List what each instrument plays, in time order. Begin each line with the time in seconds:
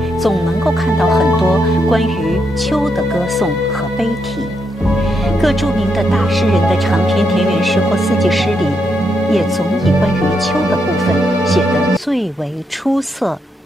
Already playing: double bass section E1, cello section E2, grand piano D#4 D#6, violin section A4
1.07 grand piano E5
2.29 double bass section C#2, cello section C#2, violin section B4
4.79 double bass section F#1, cello section F#2, viola section A3, violin section G#4 C#5, impact
5.22 cello section F#2, grand piano F5
5.65 cello section F#2
6.06 cello section F#2
6.48 cello section F#2, grand piano G#5
6.88 cello section F#2, grand piano F#5
7.32 cello section F#2
7.74 cello section F#2
8.15 cello section F#2
8.55 cello section F#2
8.98 cello section F#2
9.39 cello section F#2
9.81 double bass section F#1, cello section F#2, viola section B3, violin section A4 D5 D6 F6
10.21 cello section F#2, grand piano F#4 F#5
10.65 cello section F#2, violin section E6
11.06 cello section F#2
11.48 cello section F#2
11.88 cello section F#2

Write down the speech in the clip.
总能够看到很多关于秋的歌颂和悲题。各著名的大诗人的长篇田园诗或四季诗里，也总以关于秋的部分写得最为出色。